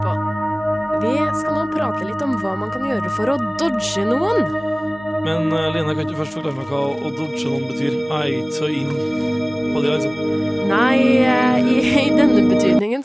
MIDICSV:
0, 0, Header, 1, 4, 480
1, 0, Start_track
1, 0, Key_signature, 5, "minor"
1, 0, Tempo, 500000
1, 12281, End_track
2, 0, Start_track
2, 0, Title_t, "Ambient pad"
2, 0, Program_c, 0, 92
2, 5995, Note_on_c, 0, 70, 73
2, 12281, Note_off_c, 0, 70, 0
2, 12281, End_track
3, 0, Start_track
3, 0, Title_t, "Analog synth pad"
3, 0, Program_c, 1, 89
3, 5996, Note_on_c, 1, 59, 81
3, 6812, Note_on_c, 1, 63, 75
3, 8150, Note_on_c, 1, 75, 68
3, 8693, Note_on_c, 1, 68, 76
3, 12281, Note_off_c, 1, 59, 0
3, 12281, Note_off_c, 1, 63, 0
3, 12281, Note_off_c, 1, 68, 0
3, 12281, Note_off_c, 1, 75, 0
3, 12281, End_track
4, 0, Start_track
4, 0, Title_t, "Synth drone"
4, 0, Program_c, 2, 95
4, 0, Note_on_c, 2, 32, 65
4, 0, Note_on_c, 2, 44, 65
4, 5966, Note_off_c, 2, 44, 0
4, 5967, Note_off_c, 2, 32, 0
4, 5977, Note_on_c, 2, 44, 71
4, 5978, Note_on_c, 2, 32, 60
4, 12281, Note_off_c, 2, 32, 0
4, 12281, Note_off_c, 2, 44, 0
4, 12281, End_track
0, 0, End_of_file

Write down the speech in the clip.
på. Vi skal nå prate litt om hva man kan gjøre for å dodge noen. Men eh, Line, kan ikke du først forklare meg hva å dodge noen betyr? Jeg er ikke så inn på det, altså. Nei, eh, i, i denne betydningen